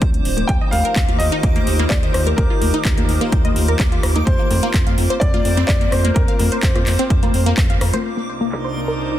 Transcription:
Already playing: analog synth pad F3 C4 D4, synth texture C5 D6
0.01 analog synth bass D2, kick, closed hi-hat, high conga
0.14 closed hi-hat
0.25 analog synth bass D1, open hi-hat
0.37 closed hi-hat, cowbell, high conga
0.47 analog synth bass D#2, analog synth pad D#3 D#4 F4 G4 A#4, grand piano G5, kick, closed hi-hat
0.61 synth pluck D#5
0.71 analog synth bass D#2, grand piano F5, open hi-hat, cowbell, high conga, high woodblock
0.85 synth pluck A#4, closed hi-hat
0.96 analog synth bass D#2, kick, clap, closed hi-hat
1.08 analog synth bass D#2, synth pluck F4, closed hi-hat, high conga
1.18 analog synth bass D#2, grand piano D#5, open hi-hat
1.32 synth pluck D#4, closed hi-hat
1.43 analog synth bass D#2, kick, closed hi-hat
1.56 synth pluck A#3, closed hi-hat, high conga
1.67 analog synth bass D#2, open hi-hat
1.79 synth pluck A#3, closed hi-hat, high woodblock
1.89 analog synth bass D#2, grand piano D5, kick, cross-stick, clap, closed hi-hat, high conga
2.03 synth pluck D#5, closed hi-hat
2.13 analog synth bass D#2, grand piano C5, cross-stick, open hi-hat
2.26 synth pluck A#4, closed hi-hat, high conga
2.36 analog synth bass D#2, grand piano A#4, kick, closed hi-hat
2.50 synth pluck F4
2.61 analog synth bass D#2, open hi-hat, cowbell, high conga
2.74 synth pluck D#4, closed hi-hat
2.85 analog synth bass D#2, kick, clap, closed hi-hat
2.97 analog synth bass D#2, synth pluck A#3, closed hi-hat, cowbell, high conga
3.09 analog synth bass D#2, open hi-hat
3.21 synth pluck A#3, closed hi-hat
3.32 analog synth bass D#2, kick, closed hi-hat
3.44 synth pluck D#5, closed hi-hat, high conga, high woodblock
3.56 analog synth bass D#2, open hi-hat
3.68 synth pluck A#4, closed hi-hat
3.79 analog synth bass D#2, kick, cross-stick, clap, closed hi-hat, high conga
3.92 synth pluck F4, closed hi-hat
4.03 analog synth bass D#2, cross-stick, open hi-hat, high woodblock
4.15 synth pluck D#4, closed hi-hat, cowbell, high conga
4.25 analog synth bass F2, analog synth pad A#3 C4, grand piano C5, kick, closed hi-hat
4.39 synth pluck A#3
4.50 analog synth bass F2, open hi-hat, cowbell, high conga, high woodblock
4.63 synth pluck A#3, closed hi-hat
4.74 analog synth bass F2, kick, clap, closed hi-hat
4.86 analog synth bass F2, synth pluck F5, closed hi-hat, high conga
4.98 analog synth bass F2, open hi-hat
5.10 synth pluck C5, closed hi-hat
5.20 analog synth bass F2, grand piano D5, kick, closed hi-hat
5.34 synth pluck F4, closed hi-hat, high conga
5.45 analog synth bass F2, open hi-hat
5.57 synth pluck C4, closed hi-hat, high woodblock
5.67 analog synth bass F2, grand piano D5, kick, cross-stick, clap, closed hi-hat, high conga
5.81 synth pluck A#3, closed hi-hat
5.91 analog synth bass F2, grand piano C5, cross-stick, open hi-hat
6.04 synth pluck A#3, closed hi-hat, high conga
6.14 analog synth bass F2, grand piano A#4, kick, closed hi-hat
6.28 synth pluck F5, closed hi-hat
6.39 analog synth bass F2, open hi-hat, cowbell, high conga, high woodblock
6.52 synth pluck C5, closed hi-hat
6.62 analog synth bass F2, grand piano C5, kick, clap, closed hi-hat
6.75 analog synth bass F2, synth pluck F4, cross-stick, closed hi-hat, cowbell, high conga
6.86 analog synth bass F2, clap, open hi-hat
6.99 synth pluck C4, closed hi-hat
7.10 analog synth bass F2, kick, closed hi-hat
7.23 synth pluck A#3, closed hi-hat, high conga, high woodblock
7.34 analog synth bass F2, open hi-hat
7.46 synth pluck A#3, closed hi-hat
7.57 analog synth bass F2, kick, cross-stick, clap, closed hi-hat, high conga
7.70 synth pluck F5, closed hi-hat
7.81 analog synth bass F2, cross-stick, open hi-hat, high woodblock
7.94 synth pluck C5, closed hi-hat, cowbell, high conga
8.05 analog synth pad C2 C3 D4 D#4 A#4, synth texture C5 D6, closed hi-hat
8.17 synth pluck A#3, closed hi-hat
8.28 open hi-hat
8.41 synth pluck A#3
8.52 clap
8.64 synth pluck C5
8.76 open hi-hat
8.88 synth pluck A#4
9.12 synth pluck D#4

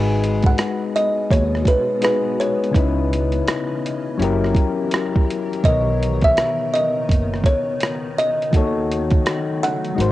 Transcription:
Already playing: upright bass G#1, ambient pad B2 G#3 B3 F#4, synth keys G#3 D#4 F#4 G#4 B4, kalimba G#5
0.24 closed hi-hat
0.42 kalimba F#5, kick, closed hi-hat
0.58 cross-stick, closed hi-hat
0.96 kalimba D#5, closed hi-hat
1.31 upright bass D#2, kalimba C#5, kick, closed hi-hat
1.55 cross-stick
1.65 kalimba B4, kick, closed hi-hat
2.01 synth keys G#3 D#4 F#4 G#4 B4, kalimba B4, cross-stick, closed hi-hat
2.40 kalimba C#5, closed hi-hat
2.64 closed hi-hat
2.71 upright bass C#2, synth keys C#3 C#4 D#4, ambient pad C#3 E3 D#5, kick
2.76 synth keys E4 B4, closed hi-hat
3.13 closed hi-hat
3.32 closed hi-hat
3.48 cross-stick, closed hi-hat
3.86 closed hi-hat
4.17 upright bass F#1, ambient pad E3 F#3 G4 A#4, synth keys F#3 C#4 E4
4.22 synth keys G4 A#4, closed hi-hat
4.44 cross-stick
4.55 kick, closed hi-hat
4.91 cross-stick, closed hi-hat
5.16 kick
5.30 closed hi-hat
5.53 closed hi-hat
5.63 upright bass B1, synth keys B2 D#3 B3, ambient pad C#3 D#3 B3, kalimba D#5, kick, closed hi-hat
5.68 synth keys A#4 C#5
6.03 closed hi-hat
6.21 kalimba E5, kick, closed hi-hat
6.37 cross-stick, closed hi-hat
6.74 kalimba D#5, closed hi-hat
7.09 upright bass F#1, kick, closed hi-hat
7.34 cross-stick
7.44 kalimba C#5, kick, closed hi-hat
7.80 cross-stick, closed hi-hat
8.18 kalimba D#5, closed hi-hat
8.42 closed hi-hat
8.51 upright bass D#2, synth keys D#3 D#4 F#4, ambient pad F#3 A3, kick, closed hi-hat
8.56 synth keys A4 C#5
8.91 closed hi-hat
9.10 kick, closed hi-hat
9.26 cross-stick, closed hi-hat
9.63 kalimba F#5, closed hi-hat
9.85 closed hi-hat
9.95 upright bass G#1, ambient pad C3 F#3 G#3, synth keys G#3 D#4 F#4
9.99 synth keys A#4 C5, closed hi-hat

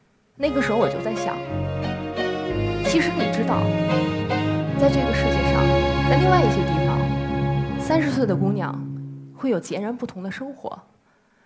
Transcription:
0.44 double bass section C#2, harp C#3, cello section G#4
0.62 harp C#4
0.78 harp G#3, viola section G#3, violin section C#5 F5
0.97 harp C#4, cello section F4
1.15 viola section G#3, harp F4, violin section C#5 F5
1.32 harp C#4
1.49 double bass section F#1, harp F#2, cello section D#4
1.65 harp A#3
1.83 harp F#3, viola section A#3, violin section D#5 F#5
2.00 harp A#3
2.17 viola section A#3, harp D#4, cello section F#4, violin section D#5 F#5
2.34 harp A#3
2.43 cello section F#4
2.50 double bass section G#1, harp G#2, cello section F4
2.67 harp G#3
2.83 harp F3, viola section G#3, violin section C#5 F5
3.02 harp G#3
3.18 viola section G#3, cello section C#4, harp C#4, violin section C#5 F5
3.36 harp G#3
3.53 double bass section G#1, harp G#2, timpani G#2, cello section D#4
3.61 timpani G#2
3.71 harp G#3
3.85 timpani G#2
3.89 timpani G#2, harp D#3, viola section G#3, violin section C5 F#5
4.01 timpani G#2
4.09 timpani G#2, harp G#3
4.18 timpani G#2
4.27 timpani G#2, viola section G#3, harp C4, cello section D#4, violin section C5 F#5
4.35 timpani G#2
4.44 timpani G#2
4.50 timpani G#2, harp G#3
4.69 double bass section C#2, timpani C#3, harp C#3, cello section C#4, viola section F4, violin section C#5 G#5
4.75 timpani C#3, harp G#3
4.81 timpani C#3, harp C#4
4.88 timpani C#3, harp F4
4.94 timpani C#3, harp C#5
5.01 timpani C#3
5.07 timpani C#3
5.13 timpani C#3
5.20 timpani C#3
5.27 timpani C#3
5.33 timpani C#3
5.40 timpani C#3
5.46 timpani C#3
5.53 timpani C#3
5.59 timpani C#3
5.66 timpani C#3
5.72 timpani C#3
5.78 timpani C#3
5.85 timpani C#3
5.91 timpani C#3
5.98 timpani C#3
6.04 timpani C#3
6.10 timpani C#3
6.16 timpani C#3
6.23 timpani C#3
6.29 timpani C#3
6.36 timpani C#3
6.42 timpani C#3
6.49 timpani C#3
6.55 timpani C#3
6.62 timpani C#3
6.69 timpani C#3
6.76 timpani C#3
6.83 timpani C#3
6.89 timpani C#3
6.96 timpani C#3
7.02 timpani C#3
7.09 timpani C#3
7.15 timpani C#3
7.22 timpani C#3
7.29 timpani C#3
7.35 timpani C#3
7.42 timpani C#3
7.48 timpani C#3
7.55 timpani C#3
7.62 timpani C#3
7.68 timpani C#3
7.75 timpani C#3
7.81 timpani C#3
7.88 timpani C#3
7.95 timpani C#3
8.02 timpani C#3
8.08 timpani C#3
8.15 timpani C#3
8.21 timpani C#3
8.27 timpani C#3
8.34 timpani C#3
8.41 timpani C#3
8.47 timpani C#3

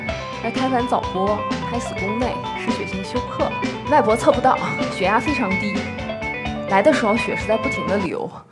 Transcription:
0.07 fingered electric bass C2, clean electric guitar C3 G3 E4 G4 A4 E5, kick, crash
0.20 clean electric guitar C5
0.31 fingered electric bass C2, clean electric guitar G3 B4, snare, closed hi-hat
0.44 clean electric guitar G4
0.55 fingered electric bass A1, clean electric guitar E4 C5, snare, closed hi-hat
0.68 clean electric guitar G4
0.79 clean electric guitar G3 B4, kick, snare, closed hi-hat
0.91 clean electric guitar A4
1.02 clean electric guitar G3 B4, kick, closed hi-hat
1.15 clean electric guitar C5
1.27 fingered electric bass G2, clean electric guitar G4 A4, kick, snare, closed hi-hat
1.39 clean electric guitar C5
1.50 fingered electric bass E2, clean electric guitar G4 A4, snare, closed hi-hat
1.62 clean electric guitar B4
1.74 fingered electric bass C2, clean electric guitar G3 C5, kick, closed hi-hat
1.86 clean electric guitar E5
1.96 fingered electric bass A#1, clean electric guitar C3 A4, kick, closed hi-hat
2.08 clean electric guitar B4
2.21 fingered electric bass B1, clean electric guitar B2 D5, kick, closed hi-hat
2.33 clean electric guitar B4
2.44 fingered electric bass B1, clean electric guitar G3 A4, closed hi-hat
2.56 clean electric guitar F#4
2.68 fingered electric bass F#1, clean electric guitar D4 B4, snare, closed hi-hat
2.80 clean electric guitar G4
2.92 clean electric guitar G3 B4, kick, closed hi-hat
3.04 clean electric guitar A4
3.15 clean electric guitar B2 B4, kick, closed hi-hat
3.28 clean electric guitar C5
3.39 fingered electric bass D2, clean electric guitar A4, kick, snare, closed hi-hat
3.51 clean electric guitar B4
3.62 fingered electric bass B1, clean electric guitar A2 G4, snare, closed hi-hat
3.74 clean electric guitar A4
3.85 fingered electric bass B1, clean electric guitar B2 B4, kick, closed hi-hat
3.97 clean electric guitar D5
4.09 fingered electric bass C2, clean electric guitar C3 A4, kick, closed hi-hat
4.21 clean electric guitar B4
4.32 fingered electric bass D2, clean electric guitar D3 F#5, kick, closed hi-hat
4.44 clean electric guitar D5
4.55 fingered electric bass D2, clean electric guitar A3 C5, snare, closed hi-hat
4.67 clean electric guitar A4
4.79 fingered electric bass C2, clean electric guitar C4 D5, snare, closed hi-hat
4.91 clean electric guitar A4
5.03 clean electric guitar A3 B4, kick, snare, closed hi-hat
5.14 clean electric guitar A4
5.26 clean electric guitar A2 B4, kick, closed hi-hat
5.38 clean electric guitar C5
5.51 fingered electric bass A1, clean electric guitar A4 C5, kick, snare, closed hi-hat
5.63 clean electric guitar C5
5.74 fingered electric bass F#2, clean electric guitar F#4 A4, snare, closed hi-hat
5.86 clean electric guitar B4
5.98 fingered electric bass D2, clean electric guitar A3 C5, kick, closed hi-hat
6.09 clean electric guitar E5
6.21 fingered electric bass D2, clean electric guitar D3 A4, kick, closed hi-hat
6.34 clean electric guitar B4
6.45 fingered electric bass D2, clean electric guitar D3 F#5, kick, closed hi-hat
6.56 clean electric guitar D5
6.68 fingered electric bass D2, clean electric guitar A3 C5, snare, closed hi-hat
6.81 clean electric guitar A4
6.92 fingered electric bass C2, clean electric guitar C4 D5, snare, closed hi-hat
7.04 clean electric guitar A4
7.15 clean electric guitar A3 B4, kick, closed hi-hat
7.28 clean electric guitar A4
7.39 clean electric guitar A2 B4, kick, snare, closed hi-hat
7.52 clean electric guitar C5
7.64 fingered electric bass A1, clean electric guitar A4 C5, kick, closed hi-hat
7.76 clean electric guitar C5
7.87 fingered electric bass F#2, clean electric guitar F#3 A4, snare
7.99 clean electric guitar B4, snare

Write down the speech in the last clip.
而胎盘早剥、胎死宫内、失血性休克、脉搏测不到、血压非常低，来的时候血是在不停的流。